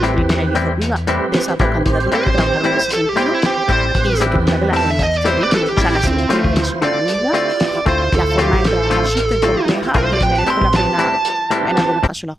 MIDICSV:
0, 0, Header, 1, 7, 480
1, 0, Start_track
1, 0, Key_signature, 0, "minor"
1, 0, Tempo, 521739
1, 1713, Time_signature, 4, 2, 24, 8
1, 11115, End_track
2, 0, Start_track
2, 0, Title_t, "Lead electric guitar"
2, 0, Program_c, 0, 29
2, 1977, Note_on_c, 0, 72, 94
2, 2663, Note_off_c, 0, 72, 0
2, 2701, Note_on_c, 0, 69, 80
2, 2841, Note_off_c, 0, 69, 0
2, 2841, Note_on_c, 0, 67, 67
2, 3057, Note_off_c, 0, 67, 0
2, 3075, Note_on_c, 0, 64, 79
2, 3183, Note_off_c, 0, 64, 0
2, 3183, Note_on_c, 0, 67, 77
2, 3401, Note_off_c, 0, 67, 0
2, 3427, Note_on_c, 0, 72, 102
2, 3876, Note_off_c, 0, 72, 0
2, 4384, Note_on_c, 0, 81, 89
2, 4498, Note_off_c, 0, 81, 0
2, 4513, Note_on_c, 0, 76, 79
2, 4603, Note_off_c, 0, 76, 0
2, 4628, Note_on_c, 0, 75, 84
2, 4757, Note_off_c, 0, 75, 0
2, 4757, Note_on_c, 0, 74, 77
2, 4855, Note_off_c, 0, 74, 0
2, 4855, Note_on_c, 0, 72, 78
2, 4997, Note_off_c, 0, 72, 0
2, 4997, Note_on_c, 0, 74, 80
2, 5085, Note_off_c, 0, 74, 0
2, 5098, Note_on_c, 0, 69, 80
2, 5233, Note_off_c, 0, 69, 0
2, 5233, Note_on_c, 0, 67, 78
2, 5345, Note_off_c, 0, 67, 0
2, 5345, Note_on_c, 0, 64, 77
2, 5479, Note_off_c, 0, 64, 0
2, 5479, Note_on_c, 0, 67, 76
2, 5566, Note_off_c, 0, 67, 0
2, 5587, Note_on_c, 0, 60, 79
2, 5803, Note_off_c, 0, 60, 0
2, 5818, Note_on_c, 0, 57, 91
2, 6038, Note_off_c, 0, 57, 0
2, 6295, Note_on_c, 0, 74, 86
2, 7214, Note_off_c, 0, 74, 0
2, 7253, Note_on_c, 0, 72, 85
2, 7475, Note_off_c, 0, 72, 0
2, 7500, Note_on_c, 0, 69, 86
2, 7718, Note_off_c, 0, 69, 0
2, 7744, Note_on_c, 0, 67, 82
2, 7961, Note_off_c, 0, 67, 0
2, 7982, Note_on_c, 0, 69, 88
2, 8898, Note_off_c, 0, 69, 0
2, 9184, Note_on_c, 0, 72, 92
2, 9318, Note_off_c, 0, 72, 0
2, 9318, Note_on_c, 0, 74, 94
2, 9405, Note_off_c, 0, 74, 0
2, 9412, Note_on_c, 0, 79, 90
2, 9553, Note_off_c, 0, 79, 0
2, 9553, Note_on_c, 0, 81, 90
2, 9642, Note_off_c, 0, 81, 0
2, 9662, Note_on_c, 0, 84, 94
2, 9880, Note_off_c, 0, 84, 0
2, 9901, Note_on_c, 0, 81, 93
2, 11115, Note_off_c, 0, 81, 0
2, 11115, End_track
3, 0, Start_track
3, 0, Title_t, "Tonewheel organ"
3, 0, Program_c, 1, 16
3, 0, Note_on_c, 1, 60, 66
3, 0, Note_on_c, 1, 67, 62
3, 0, Note_on_c, 1, 71, 77
3, 661, Note_off_c, 1, 60, 0
3, 661, Note_off_c, 1, 71, 0
3, 663, Note_off_c, 1, 67, 0
3, 991, Note_on_c, 1, 60, 80
3, 993, Note_on_c, 1, 67, 73
3, 993, Note_on_c, 1, 71, 91
3, 1424, Note_off_c, 1, 60, 0
3, 1425, Note_off_c, 1, 67, 0
3, 1425, Note_off_c, 1, 71, 0
3, 1465, Note_on_c, 1, 60, 74
3, 1465, Note_on_c, 1, 67, 70
3, 1465, Note_on_c, 1, 71, 79
3, 1685, Note_off_c, 1, 67, 0
3, 1685, Note_off_c, 1, 71, 0
3, 1686, Note_off_c, 1, 60, 0
3, 1709, Note_on_c, 1, 60, 80
3, 1709, Note_on_c, 1, 67, 74
3, 1712, Note_on_c, 1, 72, 92
3, 2576, Note_off_c, 1, 60, 0
3, 2576, Note_off_c, 1, 67, 0
3, 2577, Note_off_c, 1, 72, 0
3, 2909, Note_on_c, 1, 72, 75
3, 2911, Note_on_c, 1, 60, 68
3, 2915, Note_on_c, 1, 67, 65
3, 3343, Note_off_c, 1, 72, 0
3, 3344, Note_off_c, 1, 60, 0
3, 3346, Note_off_c, 1, 67, 0
3, 3391, Note_on_c, 1, 74, 71
3, 3395, Note_on_c, 1, 60, 62
3, 3396, Note_on_c, 1, 67, 58
3, 3608, Note_off_c, 1, 74, 0
3, 3610, Note_off_c, 1, 60, 0
3, 3610, Note_off_c, 1, 67, 0
3, 3631, Note_on_c, 1, 67, 64
3, 3633, Note_on_c, 1, 71, 78
3, 3635, Note_on_c, 1, 60, 71
3, 4496, Note_off_c, 1, 67, 0
3, 4497, Note_off_c, 1, 71, 0
3, 4498, Note_off_c, 1, 60, 0
3, 4838, Note_on_c, 1, 60, 66
3, 4840, Note_on_c, 1, 71, 76
3, 4841, Note_on_c, 1, 67, 64
3, 5267, Note_off_c, 1, 60, 0
3, 5268, Note_off_c, 1, 71, 0
3, 5269, Note_off_c, 1, 67, 0
3, 5316, Note_on_c, 1, 67, 54
3, 5317, Note_on_c, 1, 60, 60
3, 5319, Note_on_c, 1, 74, 67
3, 5530, Note_off_c, 1, 60, 0
3, 5530, Note_off_c, 1, 67, 0
3, 5531, Note_off_c, 1, 74, 0
3, 5561, Note_on_c, 1, 64, 70
3, 5561, Note_on_c, 1, 72, 75
3, 5562, Note_on_c, 1, 65, 61
3, 6420, Note_off_c, 1, 72, 0
3, 6421, Note_off_c, 1, 64, 0
3, 6421, Note_off_c, 1, 65, 0
3, 6748, Note_on_c, 1, 65, 62
3, 6749, Note_on_c, 1, 64, 73
3, 6749, Note_on_c, 1, 67, 74
3, 7182, Note_off_c, 1, 64, 0
3, 7182, Note_off_c, 1, 65, 0
3, 7182, Note_off_c, 1, 67, 0
3, 7230, Note_on_c, 1, 64, 63
3, 7233, Note_on_c, 1, 65, 59
3, 7233, Note_on_c, 1, 72, 64
3, 7447, Note_off_c, 1, 64, 0
3, 7448, Note_off_c, 1, 65, 0
3, 7448, Note_off_c, 1, 72, 0
3, 7469, Note_on_c, 1, 64, 70
3, 7470, Note_on_c, 1, 72, 76
3, 7471, Note_on_c, 1, 65, 67
3, 8334, Note_off_c, 1, 64, 0
3, 8335, Note_off_c, 1, 65, 0
3, 8335, Note_off_c, 1, 72, 0
3, 8670, Note_on_c, 1, 65, 72
3, 8673, Note_on_c, 1, 64, 80
3, 8676, Note_on_c, 1, 67, 92
3, 9102, Note_off_c, 1, 65, 0
3, 9104, Note_off_c, 1, 64, 0
3, 9106, Note_off_c, 1, 67, 0
3, 9156, Note_on_c, 1, 65, 55
3, 9158, Note_on_c, 1, 72, 71
3, 9161, Note_on_c, 1, 64, 67
3, 9370, Note_off_c, 1, 65, 0
3, 9370, Note_off_c, 1, 72, 0
3, 9372, Note_off_c, 1, 64, 0
3, 9397, Note_on_c, 1, 60, 69
3, 9399, Note_on_c, 1, 71, 77
3, 9400, Note_on_c, 1, 67, 63
3, 10259, Note_off_c, 1, 60, 0
3, 10259, Note_off_c, 1, 71, 0
3, 10260, Note_off_c, 1, 67, 0
3, 10596, Note_on_c, 1, 60, 80
3, 10601, Note_on_c, 1, 71, 93
3, 10602, Note_on_c, 1, 67, 80
3, 11025, Note_off_c, 1, 60, 0
3, 11028, Note_off_c, 1, 71, 0
3, 11029, Note_off_c, 1, 67, 0
3, 11073, Note_on_c, 1, 60, 75
3, 11075, Note_on_c, 1, 69, 77
3, 11076, Note_on_c, 1, 67, 68
3, 11115, Note_off_c, 1, 60, 0
3, 11115, Note_off_c, 1, 67, 0
3, 11115, Note_off_c, 1, 69, 0
3, 11115, End_track
4, 0, Start_track
4, 0, Title_t, "Clean electric guitar"
4, 0, Program_c, 2, 27
4, 25, Note_on_c, 2, 45, 70
4, 30, Note_on_c, 2, 55, 75
4, 34, Note_on_c, 2, 60, 77
4, 38, Note_on_c, 2, 64, 70
4, 184, Note_off_c, 2, 45, 0
4, 186, Note_off_c, 2, 55, 0
4, 189, Note_off_c, 2, 60, 0
4, 191, Note_off_c, 2, 64, 0
4, 504, Note_on_c, 2, 45, 81
4, 509, Note_on_c, 2, 55, 78
4, 515, Note_on_c, 2, 60, 93
4, 519, Note_on_c, 2, 64, 86
4, 664, Note_off_c, 2, 45, 0
4, 666, Note_off_c, 2, 55, 0
4, 669, Note_off_c, 2, 60, 0
4, 671, Note_off_c, 2, 64, 0
4, 987, Note_on_c, 2, 45, 82
4, 995, Note_on_c, 2, 55, 84
4, 999, Note_on_c, 2, 60, 92
4, 1002, Note_on_c, 2, 64, 87
4, 1145, Note_off_c, 2, 45, 0
4, 1149, Note_off_c, 2, 55, 0
4, 1151, Note_off_c, 2, 60, 0
4, 1153, Note_off_c, 2, 64, 0
4, 1470, Note_on_c, 2, 45, 88
4, 1473, Note_on_c, 2, 55, 86
4, 1480, Note_on_c, 2, 60, 90
4, 1482, Note_on_c, 2, 64, 101
4, 1627, Note_off_c, 2, 45, 0
4, 1628, Note_off_c, 2, 55, 0
4, 1631, Note_off_c, 2, 60, 0
4, 1633, Note_off_c, 2, 64, 0
4, 1947, Note_on_c, 2, 45, 73
4, 1954, Note_on_c, 2, 55, 72
4, 1958, Note_on_c, 2, 60, 76
4, 1962, Note_on_c, 2, 64, 80
4, 2105, Note_off_c, 2, 45, 0
4, 2109, Note_off_c, 2, 55, 0
4, 2110, Note_off_c, 2, 60, 0
4, 2113, Note_off_c, 2, 64, 0
4, 2428, Note_on_c, 2, 45, 77
4, 2434, Note_on_c, 2, 55, 73
4, 2438, Note_on_c, 2, 60, 73
4, 2444, Note_on_c, 2, 64, 85
4, 2585, Note_off_c, 2, 45, 0
4, 2588, Note_off_c, 2, 55, 0
4, 2590, Note_off_c, 2, 60, 0
4, 2593, Note_off_c, 2, 64, 0
4, 2906, Note_on_c, 2, 45, 70
4, 2911, Note_on_c, 2, 55, 75
4, 2916, Note_on_c, 2, 60, 83
4, 2920, Note_on_c, 2, 64, 88
4, 3064, Note_off_c, 2, 45, 0
4, 3067, Note_off_c, 2, 55, 0
4, 3069, Note_off_c, 2, 60, 0
4, 3071, Note_off_c, 2, 64, 0
4, 3388, Note_on_c, 2, 45, 83
4, 3395, Note_on_c, 2, 55, 78
4, 3398, Note_on_c, 2, 60, 83
4, 3403, Note_on_c, 2, 64, 80
4, 3545, Note_off_c, 2, 45, 0
4, 3549, Note_off_c, 2, 55, 0
4, 3550, Note_off_c, 2, 60, 0
4, 3553, Note_off_c, 2, 64, 0
4, 3867, Note_on_c, 2, 45, 66
4, 3874, Note_on_c, 2, 55, 75
4, 3880, Note_on_c, 2, 60, 79
4, 3883, Note_on_c, 2, 64, 88
4, 4025, Note_off_c, 2, 45, 0
4, 4028, Note_off_c, 2, 55, 0
4, 4031, Note_off_c, 2, 60, 0
4, 4032, Note_off_c, 2, 64, 0
4, 4342, Note_on_c, 2, 45, 72
4, 4349, Note_on_c, 2, 55, 73
4, 4353, Note_on_c, 2, 60, 86
4, 4356, Note_on_c, 2, 64, 81
4, 4502, Note_off_c, 2, 45, 0
4, 4506, Note_off_c, 2, 55, 0
4, 4507, Note_off_c, 2, 60, 0
4, 4509, Note_off_c, 2, 64, 0
4, 4825, Note_on_c, 2, 45, 68
4, 4831, Note_on_c, 2, 55, 79
4, 4836, Note_on_c, 2, 60, 80
4, 4840, Note_on_c, 2, 64, 73
4, 4983, Note_off_c, 2, 45, 0
4, 4986, Note_off_c, 2, 55, 0
4, 4989, Note_off_c, 2, 60, 0
4, 4991, Note_off_c, 2, 64, 0
4, 5307, Note_on_c, 2, 45, 70
4, 5311, Note_on_c, 2, 55, 85
4, 5317, Note_on_c, 2, 60, 73
4, 5320, Note_on_c, 2, 64, 79
4, 5464, Note_off_c, 2, 45, 0
4, 5466, Note_off_c, 2, 55, 0
4, 5469, Note_off_c, 2, 60, 0
4, 5471, Note_off_c, 2, 64, 0
4, 5789, Note_on_c, 2, 50, 71
4, 5795, Note_on_c, 2, 57, 69
4, 5799, Note_on_c, 2, 60, 82
4, 5802, Note_on_c, 2, 65, 74
4, 5945, Note_off_c, 2, 50, 0
4, 5948, Note_off_c, 2, 57, 0
4, 5950, Note_off_c, 2, 60, 0
4, 5951, Note_off_c, 2, 65, 0
4, 6271, Note_on_c, 2, 50, 67
4, 6276, Note_on_c, 2, 57, 76
4, 6283, Note_on_c, 2, 60, 78
4, 6285, Note_on_c, 2, 65, 75
4, 6426, Note_off_c, 2, 50, 0
4, 6428, Note_off_c, 2, 57, 0
4, 6432, Note_off_c, 2, 60, 0
4, 6433, Note_off_c, 2, 65, 0
4, 6747, Note_on_c, 2, 50, 72
4, 6751, Note_on_c, 2, 57, 70
4, 6757, Note_on_c, 2, 60, 85
4, 6763, Note_on_c, 2, 65, 88
4, 6904, Note_off_c, 2, 50, 0
4, 6906, Note_off_c, 2, 57, 0
4, 6909, Note_off_c, 2, 60, 0
4, 6912, Note_off_c, 2, 65, 0
4, 7228, Note_on_c, 2, 50, 69
4, 7232, Note_on_c, 2, 57, 77
4, 7238, Note_on_c, 2, 60, 86
4, 7245, Note_on_c, 2, 65, 85
4, 7384, Note_off_c, 2, 50, 0
4, 7386, Note_off_c, 2, 57, 0
4, 7389, Note_off_c, 2, 60, 0
4, 7393, Note_off_c, 2, 65, 0
4, 7706, Note_on_c, 2, 50, 70
4, 7710, Note_on_c, 2, 57, 70
4, 7716, Note_on_c, 2, 60, 74
4, 7720, Note_on_c, 2, 65, 85
4, 7863, Note_off_c, 2, 50, 0
4, 7865, Note_off_c, 2, 57, 0
4, 7868, Note_off_c, 2, 60, 0
4, 7870, Note_off_c, 2, 65, 0
4, 8189, Note_on_c, 2, 50, 72
4, 8194, Note_on_c, 2, 57, 74
4, 8200, Note_on_c, 2, 60, 74
4, 8205, Note_on_c, 2, 65, 79
4, 8345, Note_off_c, 2, 50, 0
4, 8347, Note_off_c, 2, 57, 0
4, 8350, Note_off_c, 2, 60, 0
4, 8353, Note_off_c, 2, 65, 0
4, 8672, Note_on_c, 2, 50, 83
4, 8678, Note_on_c, 2, 57, 91
4, 8683, Note_on_c, 2, 60, 86
4, 8688, Note_on_c, 2, 65, 85
4, 8826, Note_off_c, 2, 50, 0
4, 8829, Note_off_c, 2, 57, 0
4, 8831, Note_off_c, 2, 60, 0
4, 8834, Note_off_c, 2, 65, 0
4, 9150, Note_on_c, 2, 50, 80
4, 9154, Note_on_c, 2, 57, 84
4, 9158, Note_on_c, 2, 60, 87
4, 9162, Note_on_c, 2, 65, 87
4, 9305, Note_off_c, 2, 50, 0
4, 9307, Note_off_c, 2, 57, 0
4, 9309, Note_off_c, 2, 60, 0
4, 9311, Note_off_c, 2, 65, 0
4, 9628, Note_on_c, 2, 45, 70
4, 9635, Note_on_c, 2, 55, 75
4, 9639, Note_on_c, 2, 60, 87
4, 9643, Note_on_c, 2, 64, 80
4, 9784, Note_off_c, 2, 45, 0
4, 9787, Note_off_c, 2, 55, 0
4, 9789, Note_off_c, 2, 60, 0
4, 9792, Note_off_c, 2, 64, 0
4, 10104, Note_on_c, 2, 45, 76
4, 10109, Note_on_c, 2, 55, 69
4, 10114, Note_on_c, 2, 60, 74
4, 10119, Note_on_c, 2, 64, 82
4, 10262, Note_off_c, 2, 45, 0
4, 10265, Note_off_c, 2, 55, 0
4, 10267, Note_off_c, 2, 60, 0
4, 10270, Note_off_c, 2, 64, 0
4, 10585, Note_on_c, 2, 45, 90
4, 10592, Note_on_c, 2, 55, 88
4, 10597, Note_on_c, 2, 60, 96
4, 10602, Note_on_c, 2, 64, 96
4, 10743, Note_off_c, 2, 45, 0
4, 10746, Note_off_c, 2, 55, 0
4, 10748, Note_off_c, 2, 60, 0
4, 10751, Note_off_c, 2, 64, 0
4, 11065, Note_on_c, 2, 45, 86
4, 11072, Note_on_c, 2, 55, 96
4, 11076, Note_on_c, 2, 60, 102
4, 11080, Note_on_c, 2, 64, 90
4, 11115, Note_off_c, 2, 45, 0
4, 11115, Note_off_c, 2, 55, 0
4, 11115, Note_off_c, 2, 60, 0
4, 11115, Note_off_c, 2, 64, 0
4, 11115, End_track
5, 0, Start_track
5, 0, Title_t, "Fretless electric bass"
5, 0, Program_c, 3, 35
5, 0, Note_on_c, 3, 33, 83
5, 131, Note_off_c, 3, 33, 0
5, 164, Note_on_c, 3, 40, 76
5, 1089, Note_off_c, 3, 40, 0
5, 1468, Note_on_c, 3, 33, 86
5, 1688, Note_off_c, 3, 33, 0
5, 1712, Note_on_c, 3, 33, 87
5, 1930, Note_off_c, 3, 33, 0
5, 2085, Note_on_c, 3, 33, 77
5, 2303, Note_off_c, 3, 33, 0
5, 3395, Note_on_c, 3, 33, 81
5, 3611, Note_off_c, 3, 33, 0
5, 3635, Note_on_c, 3, 33, 88
5, 3972, Note_off_c, 3, 33, 0
5, 4007, Note_on_c, 3, 40, 79
5, 4929, Note_off_c, 3, 40, 0
5, 5313, Note_on_c, 3, 33, 87
5, 5530, Note_off_c, 3, 33, 0
5, 5556, Note_on_c, 3, 38, 81
5, 5771, Note_off_c, 3, 38, 0
5, 5928, Note_on_c, 3, 38, 80
5, 6144, Note_off_c, 3, 38, 0
5, 7235, Note_on_c, 3, 38, 83
5, 7450, Note_off_c, 3, 38, 0
5, 7475, Note_on_c, 3, 38, 91
5, 7811, Note_off_c, 3, 38, 0
5, 7846, Note_on_c, 3, 33, 81
5, 8768, Note_off_c, 3, 33, 0
5, 9153, Note_on_c, 3, 35, 94
5, 9369, Note_off_c, 3, 35, 0
5, 9394, Note_on_c, 3, 33, 92
5, 9609, Note_off_c, 3, 33, 0
5, 9768, Note_on_c, 3, 33, 85
5, 9983, Note_off_c, 3, 33, 0
5, 11074, Note_on_c, 3, 33, 78
5, 11115, Note_off_c, 3, 33, 0
5, 11115, End_track
6, 0, Start_track
6, 0, Title_t, "Muted fretless electric bass strokes"
6, 1947, Note_on_c, 9, 29, 37
6, 2039, Note_off_c, 9, 29, 0
6, 5792, Note_on_c, 9, 29, 35
6, 5884, Note_off_c, 9, 29, 0
6, 11115, End_track
7, 0, Start_track
7, 0, Title_t, "Drums"
7, 32, Note_on_c, 9, 42, 57
7, 124, Note_off_c, 9, 42, 0
7, 164, Note_on_c, 9, 36, 83
7, 256, Note_off_c, 9, 36, 0
7, 269, Note_on_c, 9, 42, 79
7, 276, Note_on_c, 9, 38, 100
7, 361, Note_off_c, 9, 42, 0
7, 368, Note_off_c, 9, 38, 0
7, 508, Note_on_c, 9, 42, 58
7, 600, Note_off_c, 9, 42, 0
7, 750, Note_on_c, 9, 42, 81
7, 842, Note_off_c, 9, 42, 0
7, 884, Note_on_c, 9, 42, 37
7, 976, Note_off_c, 9, 42, 0
7, 988, Note_on_c, 9, 42, 62
7, 1080, Note_off_c, 9, 42, 0
7, 1229, Note_on_c, 9, 42, 79
7, 1237, Note_on_c, 9, 38, 101
7, 1321, Note_off_c, 9, 42, 0
7, 1329, Note_off_c, 9, 38, 0
7, 1362, Note_on_c, 9, 42, 36
7, 1454, Note_off_c, 9, 42, 0
7, 1467, Note_on_c, 9, 42, 64
7, 1470, Note_on_c, 9, 36, 86
7, 1559, Note_off_c, 9, 42, 0
7, 1562, Note_off_c, 9, 36, 0
7, 1708, Note_on_c, 9, 42, 79
7, 1711, Note_on_c, 9, 36, 102
7, 1800, Note_off_c, 9, 42, 0
7, 1803, Note_off_c, 9, 36, 0
7, 1842, Note_on_c, 9, 42, 35
7, 1934, Note_off_c, 9, 42, 0
7, 1948, Note_on_c, 9, 42, 55
7, 2040, Note_off_c, 9, 42, 0
7, 2085, Note_on_c, 9, 36, 78
7, 2177, Note_off_c, 9, 36, 0
7, 2188, Note_on_c, 9, 42, 73
7, 2195, Note_on_c, 9, 38, 112
7, 2280, Note_off_c, 9, 42, 0
7, 2287, Note_off_c, 9, 38, 0
7, 2429, Note_on_c, 9, 42, 53
7, 2521, Note_off_c, 9, 42, 0
7, 2672, Note_on_c, 9, 42, 77
7, 2764, Note_off_c, 9, 42, 0
7, 2913, Note_on_c, 9, 42, 54
7, 3005, Note_off_c, 9, 42, 0
7, 3150, Note_on_c, 9, 42, 75
7, 3157, Note_on_c, 9, 38, 100
7, 3242, Note_off_c, 9, 42, 0
7, 3249, Note_off_c, 9, 38, 0
7, 3392, Note_on_c, 9, 42, 57
7, 3394, Note_on_c, 9, 36, 84
7, 3484, Note_off_c, 9, 42, 0
7, 3486, Note_off_c, 9, 36, 0
7, 3633, Note_on_c, 9, 42, 72
7, 3634, Note_on_c, 9, 36, 100
7, 3725, Note_off_c, 9, 42, 0
7, 3726, Note_off_c, 9, 36, 0
7, 3871, Note_on_c, 9, 42, 55
7, 3963, Note_off_c, 9, 42, 0
7, 4007, Note_on_c, 9, 36, 85
7, 4099, Note_off_c, 9, 36, 0
7, 4112, Note_on_c, 9, 42, 78
7, 4119, Note_on_c, 9, 38, 104
7, 4204, Note_off_c, 9, 42, 0
7, 4211, Note_off_c, 9, 38, 0
7, 4354, Note_on_c, 9, 46, 67
7, 4446, Note_off_c, 9, 46, 0
7, 4592, Note_on_c, 9, 36, 66
7, 4592, Note_on_c, 9, 42, 80
7, 4684, Note_off_c, 9, 36, 0
7, 4684, Note_off_c, 9, 42, 0
7, 4726, Note_on_c, 9, 42, 36
7, 4818, Note_off_c, 9, 42, 0
7, 4835, Note_on_c, 9, 42, 62
7, 4927, Note_off_c, 9, 42, 0
7, 5072, Note_on_c, 9, 42, 80
7, 5079, Note_on_c, 9, 38, 92
7, 5164, Note_off_c, 9, 42, 0
7, 5171, Note_off_c, 9, 38, 0
7, 5207, Note_on_c, 9, 42, 38
7, 5299, Note_off_c, 9, 42, 0
7, 5314, Note_on_c, 9, 36, 83
7, 5315, Note_on_c, 9, 46, 79
7, 5406, Note_off_c, 9, 36, 0
7, 5407, Note_off_c, 9, 46, 0
7, 5554, Note_on_c, 9, 36, 103
7, 5555, Note_on_c, 9, 42, 75
7, 5646, Note_off_c, 9, 36, 0
7, 5647, Note_off_c, 9, 42, 0
7, 5691, Note_on_c, 9, 42, 37
7, 5783, Note_off_c, 9, 42, 0
7, 5797, Note_on_c, 9, 42, 64
7, 5889, Note_off_c, 9, 42, 0
7, 5928, Note_on_c, 9, 36, 81
7, 6020, Note_off_c, 9, 36, 0
7, 6035, Note_on_c, 9, 42, 85
7, 6042, Note_on_c, 9, 38, 112
7, 6127, Note_off_c, 9, 42, 0
7, 6134, Note_off_c, 9, 38, 0
7, 6274, Note_on_c, 9, 42, 57
7, 6366, Note_off_c, 9, 42, 0
7, 6514, Note_on_c, 9, 42, 79
7, 6606, Note_off_c, 9, 42, 0
7, 6755, Note_on_c, 9, 42, 59
7, 6847, Note_off_c, 9, 42, 0
7, 6992, Note_on_c, 9, 42, 68
7, 6999, Note_on_c, 9, 38, 101
7, 7084, Note_off_c, 9, 42, 0
7, 7091, Note_off_c, 9, 38, 0
7, 7233, Note_on_c, 9, 42, 60
7, 7235, Note_on_c, 9, 36, 84
7, 7325, Note_off_c, 9, 42, 0
7, 7327, Note_off_c, 9, 36, 0
7, 7475, Note_on_c, 9, 36, 100
7, 7475, Note_on_c, 9, 42, 74
7, 7567, Note_off_c, 9, 36, 0
7, 7567, Note_off_c, 9, 42, 0
7, 7715, Note_on_c, 9, 42, 57
7, 7807, Note_off_c, 9, 42, 0
7, 7848, Note_on_c, 9, 36, 85
7, 7940, Note_off_c, 9, 36, 0
7, 7953, Note_on_c, 9, 42, 81
7, 7960, Note_on_c, 9, 38, 104
7, 8045, Note_off_c, 9, 42, 0
7, 8052, Note_off_c, 9, 38, 0
7, 8197, Note_on_c, 9, 42, 58
7, 8289, Note_off_c, 9, 42, 0
7, 8435, Note_on_c, 9, 42, 81
7, 8527, Note_off_c, 9, 42, 0
7, 8565, Note_on_c, 9, 42, 38
7, 8657, Note_off_c, 9, 42, 0
7, 8668, Note_on_c, 9, 42, 62
7, 8760, Note_off_c, 9, 42, 0
7, 8907, Note_on_c, 9, 42, 81
7, 8914, Note_on_c, 9, 38, 109
7, 8999, Note_off_c, 9, 42, 0
7, 9006, Note_off_c, 9, 38, 0
7, 9044, Note_on_c, 9, 42, 37
7, 9136, Note_off_c, 9, 42, 0
7, 9148, Note_on_c, 9, 42, 62
7, 9152, Note_on_c, 9, 36, 86
7, 9240, Note_off_c, 9, 42, 0
7, 9244, Note_off_c, 9, 36, 0
7, 9389, Note_on_c, 9, 42, 81
7, 9392, Note_on_c, 9, 36, 102
7, 9481, Note_off_c, 9, 42, 0
7, 9484, Note_off_c, 9, 36, 0
7, 9525, Note_on_c, 9, 42, 36
7, 9617, Note_off_c, 9, 42, 0
7, 9628, Note_on_c, 9, 42, 63
7, 9720, Note_off_c, 9, 42, 0
7, 9766, Note_on_c, 9, 36, 85
7, 9858, Note_off_c, 9, 36, 0
7, 9871, Note_on_c, 9, 42, 82
7, 9878, Note_on_c, 9, 38, 104
7, 9963, Note_off_c, 9, 42, 0
7, 9970, Note_off_c, 9, 38, 0
7, 10109, Note_on_c, 9, 42, 59
7, 10201, Note_off_c, 9, 42, 0
7, 10349, Note_on_c, 9, 42, 79
7, 10441, Note_off_c, 9, 42, 0
7, 10590, Note_on_c, 9, 42, 59
7, 10682, Note_off_c, 9, 42, 0
7, 10828, Note_on_c, 9, 42, 72
7, 10836, Note_on_c, 9, 38, 101
7, 10920, Note_off_c, 9, 42, 0
7, 10928, Note_off_c, 9, 38, 0
7, 11072, Note_on_c, 9, 36, 86
7, 11073, Note_on_c, 9, 42, 62
7, 11115, Note_off_c, 9, 36, 0
7, 11115, Note_off_c, 9, 42, 0
7, 11115, End_track
0, 0, End_of_file